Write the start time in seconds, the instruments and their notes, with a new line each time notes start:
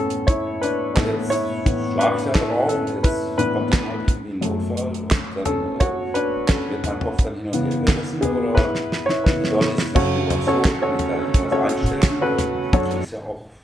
Already playing: grand piano A2 E3 B3 C#4 A4
0.10 closed hi-hat
0.27 grand piano E4 C#5, kick, closed hi-hat
0.61 grand piano D4 B4, closed hi-hat
0.96 grand piano A2 E3 B3 E4 A4, kick, snare, clap, closed hi-hat
1.30 grand piano E4 C#5, closed hi-hat
1.65 grand piano A2 E3 B3, kick, closed hi-hat
1.99 grand piano D4 B4, closed hi-hat
2.19 closed hi-hat
2.34 grand piano E4 A4, kick, snare, clap, closed hi-hat
2.69 grand piano C#4 A4, closed hi-hat
2.87 closed hi-hat
3.03 grand piano E4 B4, kick, closed hi-hat
3.38 grand piano A2 E3 B3 D4 B4, closed hi-hat
3.72 kick, snare, clap, closed hi-hat
4.08 kick, closed hi-hat
4.41 grand piano F#2 A3, closed hi-hat
4.77 closed hi-hat
4.94 closed hi-hat
5.11 kick, snare, clap, closed hi-hat
5.45 grand piano C#4 A4, closed hi-hat, floor tom
5.80 grand piano F#4 C#5, kick, closed hi-hat
6.14 grand piano D4 B4, closed hi-hat
6.48 grand piano C#4 A4, kick, snare, clap, closed hi-hat
6.84 closed hi-hat, floor tom
7.01 floor tom
7.19 kick, closed hi-hat
7.53 grand piano C#3 E3 B3, closed hi-hat
7.71 closed hi-hat
7.87 kick, snare, clap, closed hi-hat
8.21 grand piano B3 G#4, closed hi-hat, floor tom
8.55 grand piano E4 B4, kick, snare
8.75 snare
8.92 snare
9.06 grand piano E4 C#5, snare
9.24 grand piano C#3 E3 B3 E4 B4, kick, snare
9.44 snare
9.61 snare
9.78 snare
9.95 grand piano F#2 C#3 C#4 F#4 A4 C#5, analog synth pad C#3 A3 F#4, kick, crash
10.30 closed hi-hat, floor tom
10.47 grand piano C#4 F#4 A4 C#5
10.64 kick, snare, clap, closed hi-hat
10.82 grand piano C#4 F#4 A4 C#5
10.99 closed hi-hat, floor tom
11.34 kick, closed hi-hat
11.51 grand piano C#4 F#4 A4 C#5
11.69 closed hi-hat
11.86 closed hi-hat
12.02 kick, snare, clap, closed hi-hat
12.21 grand piano C#4 F#4 A4 B4
12.38 snare, closed hi-hat, floor tom
12.73 grand piano F#2 F#3 D4 F#4 A4 C#5, analog synth pad F#2 D3 D4, kick, closed hi-hat
12.91 closed hi-hat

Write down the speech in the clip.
Und jetzt schlafe ich da drauf und jetzt kommt dann halt irgendwie ein Notfall und dann äh, wird mein Kopf dann hin und her gerissen oder wie doll ist diese Vibration? Kann ich da irgendwas einstellen? Weil das ist ja auch